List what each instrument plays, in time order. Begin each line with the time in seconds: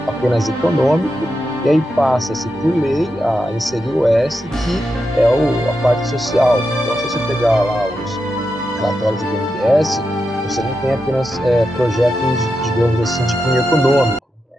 Already playing: grand piano G2 D3 A#3 D4 G4, french horn section D3, clarinet C4, viola section D4, violin section D5 G5 A#5
0.14 double bass section G1, cello section G2, grand piano A#3, viola section C4
0.20 french horn section C3
0.36 grand piano G4
0.58 grand piano A#3, violin section D5 G5 A#5
0.82 grand piano G4
1.02 double bass section G1, cello section G2, grand piano G2, french horn section C3, viola section C4, clarinet D4
1.26 grand piano D3
1.45 grand piano D4, violin section D5 G5 A#5
1.68 grand piano G4
1.89 double bass section G1, cello section G2, french horn section A#2, grand piano A#3, viola section A#3
2.11 grand piano G4
2.33 grand piano A#3, violin section D5 G5 A#5
2.54 grand piano G4
2.77 double bass section G1, grand piano G2, cello section G2
2.99 grand piano D3
3.20 grand piano D4, violin section D5 G5 A#5
3.42 grand piano G4
3.65 double bass section G1, cello section G2, grand piano A#3
3.87 grand piano G4
4.09 grand piano A#3, violin section D5 G5 A#5
4.31 grand piano G4
4.51 double bass section A#1, grand piano A#2, timpani A#2, cello section A#2, viola section C4 D4, french horn section C4 D4, clarinet F4, violin section F4 F5, flute section F5, concert bass drum, crash
4.73 grand piano A#3
4.95 viola section C4 D4, grand piano C5
5.16 grand piano A#4
5.37 double bass section A#1, cello section A#2, viola section C4 D4, grand piano D4
5.60 grand piano C4
5.82 viola section C4 D4, grand piano D4
6.05 grand piano C5
6.24 double bass section A#1, cello section A#2, grand piano F3, viola section C4 D4, clarinet D5, violin section D5 D6, flute section D6
6.50 grand piano A#3
6.70 viola section C4 D4, grand piano C5
6.91 grand piano A#4
7.11 double bass section A#1, cello section A#2, viola section C4 D4, grand piano D4
7.34 grand piano C4
7.52 viola section C4 D4, grand piano D4, violin section C5 C6, clarinet C5, flute section C6
7.75 grand piano C5
7.93 double bass section G1, cello section G2, grand piano G2, viola section A3 D4, french horn section D4, violin section B4 B5, clarinet B4, flute section B5
7.98 french horn section A3
8.17 grand piano A3
8.37 viola section A3 D4, grand piano A4
8.59 grand piano D4
8.78 double bass section G1, cello section G2, viola section A3 D4, grand piano A3
9.00 grand piano G3
9.20 viola section A3 D4, grand piano D4, clarinet A4, violin section A4 A5, flute section A5
9.43 grand piano A4
9.63 double bass section G1, cello section G2, grand piano D3, viola section A3 D4, violin section G4 G5, clarinet G4, flute section G5
9.85 grand piano A3
10.06 viola section A3 D4, grand piano A4
10.28 grand piano D4
10.48 double bass section G1, cello section G2, grand piano A3, viola section A3 D4
10.70 grand piano G3
10.90 viola section A3 D4, grand piano D4
11.11 grand piano A4
11.31 double bass section F1, cello section F2, grand piano F2, viola section C4 F4, french horn section C4 F4, violin section A4 A5, clarinet A4, flute section A5
11.53 grand piano A3
11.74 viola section C4 F4, grand piano A4
11.94 grand piano F4
12.14 double bass section F1, cello section F2, grand piano A3, viola section C4 F4
12.37 grand piano G3
12.58 viola section C4 F4, grand piano F4
12.80 grand piano A4
13.02 double bass section F1, cello section F2, grand piano C3, viola section C4 F4, clarinet F5, violin section F5 F6, flute section F6
13.24 grand piano A3
13.44 viola section C4 F4, grand piano A4
13.65 grand piano F4
13.87 double bass section F1, cello section F2, grand piano A3, viola section C4 F4
14.08 grand piano G3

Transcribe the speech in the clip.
apenas econômico, e aí passa-se por lei a inserir o S, que é o, a parte social. Então, se você pegar lá os relatórios do BNDES, você não tem apenas é, projetos, digamos assim, de cunho econômico